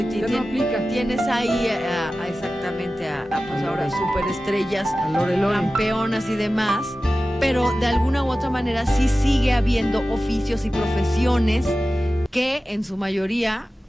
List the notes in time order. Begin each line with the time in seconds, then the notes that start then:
Already playing: D2 D3 A3 C4 F4
0.27 A3
0.58 A3 C4 F4 D5
1.18 F5
1.48 E2 G3 B3 G4 E5
2.12 G3
2.42 G3 B3 G4
3.31 D2 G3 G5
3.36 C4 G4
3.93 G3 B5
4.02 A5
4.08 B5
4.22 C6
4.28 G3 C4 G4
4.85 A5
4.93 G5
4.98 A5
5.14 C3 G5
5.19 G3 C4 E4
5.75 E6
5.81 G3
6.12 G3 C4 E4
6.69 D6
7.02 D2 G3 F4 A4
7.62 G3 B5
7.92 D2 A5
8.26 E2
8.56 F2
8.87 G1 G2 C4 D4 G4 G5
9.51 C4
9.81 G1 C4 D4 G4
10.73 D2 G3 F4 A4
11.34 G3
11.65 D2 G3 F4 A4 D5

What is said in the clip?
Y Ya no aplica. Tienes ahí a- a exactamente a, a, pues A ahora superestrellas, A Lore Lore. campeonas y demás, pero de alguna u otra manera sí sigue habiendo oficios y profesiones que en su mayoría